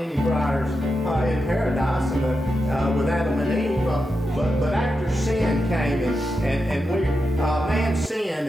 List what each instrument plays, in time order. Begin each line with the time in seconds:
0.16 fingered electric bass D2, nylon-string guitar D3 A3 C4 F#4
0.67 nylon-string guitar A3 C4 F#4
0.81 nylon-string guitar D3 A3 C4 F#4
1.14 fingered electric bass C2, nylon-string guitar D3 A3 C4 F#4
1.48 fingered electric bass A1
1.65 nylon-string guitar A3 C4 F#4
1.79 fingered electric bass C2, nylon-string guitar D3 A3 C4 F#4
1.97 nylon-string guitar A3 C4 F#4
2.13 fingered electric bass D2, nylon-string guitar D3 A3 C4 F#4
2.45 fingered electric bass C2, nylon-string guitar D3 A3 C4 F#4
2.78 fingered electric bass D2, nylon-string guitar D3 A3 C4 F#4
3.27 nylon-string guitar A3 C4 F#4
3.43 nylon-string guitar D3 A3 C4 F#4
3.76 fingered electric bass C2, nylon-string guitar D3 A3 C4 F#4
4.10 fingered electric bass A1
4.27 nylon-string guitar A3 C4 F#4
4.42 fingered electric bass C2, nylon-string guitar D3 A3 C4 F#4
4.59 nylon-string guitar A3 C4 F#4
4.74 fingered electric bass D2, nylon-string guitar D3 A3 C4 F#4
5.07 fingered electric bass C2, nylon-string guitar D3 A3 C4
5.11 nylon-string guitar F#4
5.39 fingered electric bass A#1, nylon-string guitar A#2 A3 D4 F4
5.91 nylon-string guitar A3 D4 F4
6.05 nylon-string guitar A#2 A3 D4 F4
6.38 fingered electric bass A1, nylon-string guitar A3 D4 F4
6.70 fingered electric bass F2
6.88 nylon-string guitar A3 D4 F4
7.03 fingered electric bass C2, nylon-string guitar A#2 A3 D4
7.07 nylon-string guitar F4
7.21 nylon-string guitar A3 D4 F4
7.36 fingered electric bass D2, nylon-string guitar A#2 A3 D4 F4
7.68 fingered electric bass D#2, nylon-string guitar D#3 A#3 D4 G4
8.02 nylon-string guitar D#3 A#3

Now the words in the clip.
any briars uh, in paradise the, uh, with Adam and Eve. Uh, but but after sin came and and and we uh, man sinned